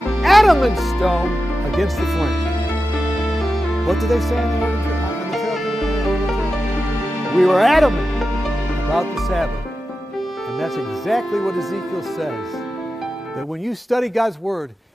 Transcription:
Already playing: C3 F3 A#3 C4 D4 F4 A#4
0.05 A#1 C4 G4
0.29 D4
0.53 F4
0.77 A#1 F4 A#4
1.01 C4
1.25 F1 D4
1.50 D4
1.73 D2 D5
1.97 D2 D3 A3 D4 E4 E5
2.21 D4
2.45 F4
2.69 D2 A4
2.93 D4 A4
3.17 D2 E4
3.41 F4 G4
3.65 F4 A4
3.89 D2 D4 E4
4.13 D4 E4
4.37 F4
4.61 D2 A4
4.85 D4
5.09 E4
5.33 A#4 F5
5.57 A4
5.81 G1 G3 A#3 D4 G4
6.05 D4 G4
6.29 A#4
6.41 E4
6.53 G1 D4 D5
6.77 D4
7.01 G4
7.25 A#4
7.49 D5
7.73 G1 D4 F4
7.97 G4
8.21 A#4
8.45 G1 D5
8.69 D4
8.93 G4
9.17 G1 D6
9.41 D1 D5
9.65 C3 G3 A3 C4 E5
9.89 C4
10.13 G4
10.37 A4
10.61 C4
10.85 E4
11.09 F4 G4
11.33 A4
11.57 C4
11.81 E4
12.05 E4 G4
12.30 A4
12.53 C4
12.77 E4
13.01 G5
13.25 A4

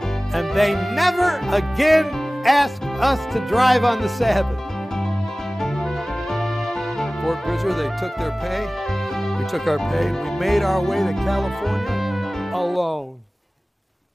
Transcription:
0.01 G1 F4 G4 B4 D5
0.31 D5
0.49 D2 F4 G4 B4 D5 E5
0.71 G2 F4 G4 B4 D5 F5
1.18 G2 E4 F4 G4 A4 B4 D5
1.39 C2 D4 E4 G4 C5 E5
1.45 G4
1.89 G2 E4 G4 C5 D5 E5
2.12 C3 E4 G4 C5 E5
2.58 G2 C4 E4 G4 C5 E5
2.81 C2 C4 E4 G4 C5 E5
2.85 G4
2.94 G4 C5 E5
3.10 A4
3.18 G4 C5 E5
3.28 G2 E4 G4 B4 C5 E5
3.52 G2 E4 G4 C5 E5
3.66 G4 C5 E5
3.88 G4 C5 E5
3.99 G2 E4 G4 A4 C5 E5
4.20 C2 E4 G4 C5 E5
4.35 G4 C5 E5
4.58 G4 C5 E5
4.67 G2 D4 E4 G4 C5 E5
4.88 G2 E4 G4 C5 E5
5.04 G4 C5 E5
5.27 G4 C5 E5
5.38 G2 E4 G4 C5 E5
5.59 D2 D4 F4 A4 D5 F5
5.73 A4 D5 F5
5.84 B4
5.95 A4 D5 F5
6.06 A1 D4 A4 C5 D5 F5
6.28 A1 D4 A4 D5 F5
6.41 A4 D5 F5
6.63 A4 D5 F5
6.75 A1 D4 A4 B4 D5 F5
6.96 D2 D4 A4 D5 F5
7.07 G4 D5 F5
7.11 A4
7.35 A4 D5 F5
7.43 A1 D4 E4 C5
7.48 A4 D5 F5
7.65 A1 F4 D5
7.70 D4 A4 D5 F5
7.82 A4 D5 F5
7.90 F5
8.06 A4 D5 F5
8.13 A1 E5
8.18 D4 A4 D5 F5
8.39 G1 E4 G4 C5 E5
8.53 G4 C5 E5
8.64 D5
8.77 G4 C5 E5
8.86 G2 E4 G4 C5 E5
9.10 G2 E4 G4 C5 E5
9.23 G4 C5 E5
9.35 B4
9.45 G4 C5 E5
9.57 G2 E4 G4 C5 E5
9.79 G1 D4 F4 G4 B4 D5
9.91 G4 B4 D5
10.14 G4 B4 D5
10.25 D2 D4 G4 B4 D5
10.48 D2 D4 G4 B4 D5
10.61 G4 B4 D5
10.83 G4 B4 D5
10.94 G2 D4 G4 B4 D5
11.16 C2 E4 G4 C5 E5
11.30 G4 C5 E5
11.42 A4
11.52 G4 C5 E5
11.64 G2 D4 E4 G4 B4 C5 E5
11.85 G2 E4 G4 C5 E5
11.98 G4 C5 E5
12.11 B4
12.22 G4 C5 E5
12.33 G2 E4 G4 A4 C5 E5
12.56 G4

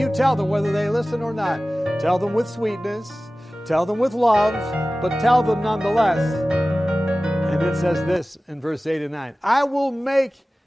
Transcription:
Already playing: G#2 D#3 D#4 C#5 D#5
0.26 B3
0.65 G#4 D#5
1.06 D#4
1.45 G#4 C#5
1.86 A#2 D5
2.26 A#3
2.68 F4
3.10 D4
3.53 A#4
3.94 D4
4.34 D#2 F#4 A#4 D#5
4.53 A#2 F#5
4.72 D#3 F5
4.91 A#3
5.10 D#4 A#4 D#5 F#5
5.29 A#3
5.45 D#4
5.62 A#3
5.80 D#4 D#5
5.97 A#3 B4
6.16 D#3 C#5
6.33 A#2
6.50 F#2 F#4 A#4 D#5
6.69 F#3
6.87 D#3 A#4
7.07 A#3 C#5
7.23 D#4 B4
7.42 A#3
7.60 D#4 F#4 A#4
7.78 A#3
7.94 D#4 C#5
8.13 A#3

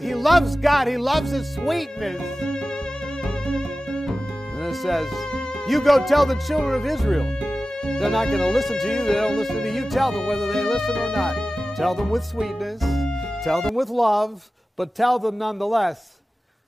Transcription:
Already playing: C#2 C#5
0.09 G#4
0.30 G#1 C#4, frame drum
0.73 C#2 G#4
0.94 frame drum
1.13 C#2 C#4 C#5, frame drum
1.56 G#1 G#4
1.97 C#2 C#4, frame drum
2.19 F4, frame drum
2.39 G#1 C#4
2.61 G#4
2.81 C#2
3.02 C#4
3.23 G#1 G#4, frame drum
3.45 C#4
3.65 C#2 F4
3.87 C#4, frame drum
4.07 G#1 C5, frame drum
4.29 G#4
4.49 D#2
4.71 C4
4.90 G#1, frame drum
5.12 G#4, frame drum
5.32 D#2 C4
5.54 G#4
5.74 G#1 C4
5.96 F#4
6.16 D#2 C4, frame drum
6.58 G#1 G#4
6.79 frame drum
6.99 C#2 C#4 C#5, frame drum
7.40 G#1 G#4
7.83 C#2 C#4, frame drum
8.03 F4, frame drum
8.25 G#1 C#4
8.46 G#4
8.66 C#2
8.87 C#4
9.08 G#1 G#4, frame drum
9.28 C#4
9.49 C#2 F4
9.70 C#4, frame drum
9.91 G#1 D#5, frame drum
10.11 G#4
10.33 D#2
10.54 C4
10.74 G#1, frame drum
10.95 G#4, frame drum
11.16 D#2 C4
11.36 G#4
11.57 G#1 C4
11.78 F#4
11.97 D#2 C4, frame drum
12.39 G#1 G#4
12.61 frame drum
12.80 C#2 C#4 F5, frame drum
13.22 G#1 G#4
13.64 C#2 C#4

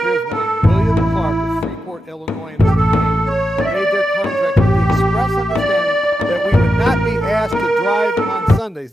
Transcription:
Already playing: A#4
0.24 A#4
0.32 A4, frame drum
0.63 A1 E4, frame drum, darbuka dum
0.97 darbuka tek, frame drum
1.30 darbuka ka
1.63 darbuka tek, frame drum
2.28 darbuka tek, frame drum
2.60 A1 A4, frame drum, darbuka dum
2.66 G4
2.77 A4
2.93 darbuka tek, frame drum
3.27 C#5, darbuka ka
3.58 D5, darbuka tek, frame drum
3.65 E5
3.74 D5
4.24 C#5, darbuka tek, frame drum
4.57 A1 G4, darbuka dum, frame drum
4.90 darbuka tek, frame drum
5.49 E5
5.55 D5, darbuka tek, frame drum
5.87 darbuka tek
5.95 darbuka ka
6.03 darbuka tek
6.12 darbuka ka
6.20 D5, darbuka tek, frame drum
6.29 darbuka ka
6.36 darbuka tek
6.45 darbuka ka
6.52 A1 A#4, darbuka dum, frame drum
6.86 darbuka tek, frame drum
7.13 A#4
7.19 A4, darbuka ka
7.51 A#4, darbuka tek, frame drum
8.16 A4, darbuka tek, frame drum
8.48 A1 G4, frame drum, darbuka dum

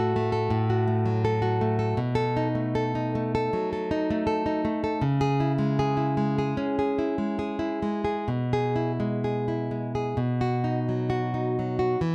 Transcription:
Already playing: A2 A3 F#4 A4
0.16 A3
0.32 A4
0.50 A2
0.70 F#4
0.88 A3
1.06 F#3
1.25 A4
1.42 F#4
1.61 A3
1.79 A4
1.97 B2
2.15 A4
2.37 D#4
2.55 A3
2.75 A4
2.95 D#4
3.15 A3
3.35 A4
3.53 F#3
3.73 A4
3.91 D#4
4.11 A3
4.27 A4
4.46 D#4
4.65 A3
4.84 A4
5.02 C#3
5.21 G#4
5.40 E4
5.58 G#3
5.79 G#4
5.97 E4
6.17 G#3
6.38 G#4
6.57 C#4
6.79 G#4
6.99 E4
7.18 G#3
7.39 G#4
7.59 E4
7.82 G#3
8.04 G#4
8.28 B2
8.53 G#4
8.76 E4
9.00 G#3
9.24 G#4
9.48 E4
9.71 G#3
9.95 G#4
10.17 B2
10.41 F#4
10.64 D#4
10.89 F#3
11.10 F#4
11.34 D#4
11.59 F#3
11.79 F#4
12.01 E3

